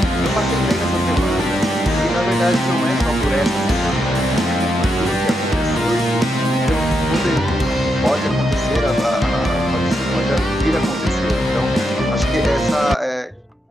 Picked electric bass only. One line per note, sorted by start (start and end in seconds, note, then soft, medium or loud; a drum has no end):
0.02 0.24 F2 medium
0.26 0.68 C2 medium
0.70 1.13 F2 medium
1.17 1.38 F#2 medium
1.40 1.82 G2 medium
1.86 2.07 D#2 medium
2.08 2.51 A#2 medium
2.54 2.97 C3 medium
3.00 3.21 A#2 loud
3.23 3.66 G2 medium
3.70 3.91 F2 medium
3.91 4.34 C2 medium
4.37 4.80 F2 medium
4.84 5.05 F#2 medium
5.07 5.50 G2 medium
5.53 5.74 D#2 medium
5.77 6.20 A#2 medium
6.23 6.65 C3 medium
6.69 7.11 D#2 medium
7.15 7.36 C2 loud
7.36 7.58 G2 medium
7.60 8.03 C2 medium
8.06 8.28 G2 medium
8.28 8.50 C2 medium
8.52 8.74 C2 medium
8.75 8.97 A#2 medium
8.99 muted picked electric bass stroke soft
9.22 9.44 C2 medium
9.45 9.88 F2 medium
9.91 10.34 C2 medium
10.37 10.59 G2 medium
10.60 10.82 C2 medium
10.83 muted picked electric bass stroke soft
11.07 11.28 F#2 medium
11.30 11.72 C2 medium
11.76 11.97 G2 medium
11.99 12.20 C2 medium
12.22 12.43 C2 medium
12.45 12.66 A#2 medium
12.68 muted picked electric bass stroke soft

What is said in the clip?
Eu passei bem essa semana, e na verdade não é só por essa semana, né? É por tudo que aconteceu e, por que, e pelo que poderia, pode acontecer, a, a, a, pode, pode vir a acontecer. Então, acho que essa é,